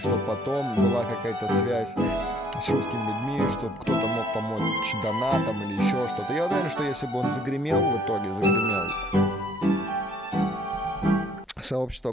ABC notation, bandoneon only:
X:1
M:4/4
L:1/8
Q:1/4=126
K:G
V:1 name="Bandoneon"
[B,GA]3 [B,GA]3 [B,GA] z | [^G,DE^G]3 [G,DEG]3 [G,DEG] z | [CEA]3 [CEA]3 [CEA] z | [D,B,DG]3 [D,B,DG] [A,DF] z [A,DF] z |
[B,DG]3 [B,DG]3 [B,DG] z | [A,^CG]3 [A,CG]3 [A,CG] z |]